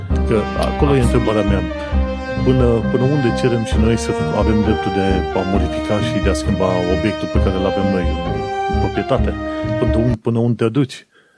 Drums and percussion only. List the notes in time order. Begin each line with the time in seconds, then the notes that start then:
0.10 taiko
0.80 taiko
1.47 taiko
1.92 taiko
2.37 taiko low-mid
2.59 taiko
3.05 taiko low-mid
3.72 taiko
4.41 taiko
5.10 taiko
5.55 taiko
6.00 taiko low-mid
6.23 taiko
6.68 taiko low-mid
7.35 taiko
8.04 taiko
8.73 taiko
9.19 taiko
9.64 taiko low-mid
9.87 taiko